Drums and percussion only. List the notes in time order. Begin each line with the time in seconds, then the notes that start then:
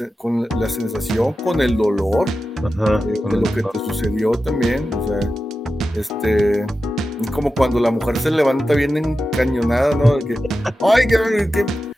0.51 kick, closed hi-hat
0.66 closed hi-hat
0.80 closed hi-hat
0.95 closed hi-hat
1.10 kick, snare, clap, closed hi-hat
1.24 closed hi-hat
1.39 closed hi-hat
1.54 closed hi-hat
1.68 kick, closed hi-hat
1.84 closed hi-hat
1.98 closed hi-hat
2.13 closed hi-hat
2.27 kick, snare, clap, closed hi-hat
2.42 closed hi-hat
2.57 closed hi-hat
2.72 closed hi-hat
2.86 kick, closed hi-hat
3.01 closed hi-hat
3.15 closed hi-hat
3.31 closed hi-hat
3.45 kick, snare, clap, closed hi-hat
3.59 closed hi-hat
3.75 closed hi-hat
3.89 closed hi-hat
4.04 kick, closed hi-hat
4.19 closed hi-hat
4.34 closed hi-hat
4.48 closed hi-hat
4.63 kick, snare, clap, closed hi-hat
4.77 closed hi-hat
4.92 closed hi-hat
5.07 closed hi-hat
5.22 kick, closed hi-hat
5.36 closed hi-hat
5.51 closed hi-hat
5.66 closed hi-hat
5.80 kick, snare, clap, closed hi-hat
5.95 closed hi-hat
6.10 closed hi-hat
6.24 closed hi-hat
6.39 kick, closed hi-hat
6.54 closed hi-hat
6.69 closed hi-hat
6.83 closed hi-hat
6.98 kick, snare, clap, closed hi-hat
7.12 closed hi-hat
7.27 closed hi-hat
7.42 closed hi-hat
7.56 kick, closed hi-hat
7.71 closed hi-hat
7.86 closed hi-hat
8.01 closed hi-hat
8.15 kick, snare, clap, closed hi-hat
8.30 closed hi-hat
8.45 closed hi-hat
8.59 closed hi-hat
8.74 kick, closed hi-hat
8.89 closed hi-hat
9.04 closed hi-hat
9.19 closed hi-hat
9.33 kick, snare, clap, closed hi-hat
9.48 closed hi-hat
9.62 closed hi-hat
9.77 closed hi-hat
9.92 kick, closed hi-hat
10.06 closed hi-hat
10.21 closed hi-hat
10.36 closed hi-hat
10.51 kick, snare, clap, closed hi-hat
10.65 closed hi-hat
10.80 closed hi-hat
10.95 closed hi-hat
11.09 kick, closed hi-hat
11.25 closed hi-hat
11.39 closed hi-hat
11.54 closed hi-hat
11.68 kick, snare, clap, closed hi-hat
11.83 closed hi-hat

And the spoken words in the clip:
con la sensación, con el dolor de lo que te sucedió también. O sea, este, como cuando la mujer se levanta bien encañonada, ¿no? que, ay, que,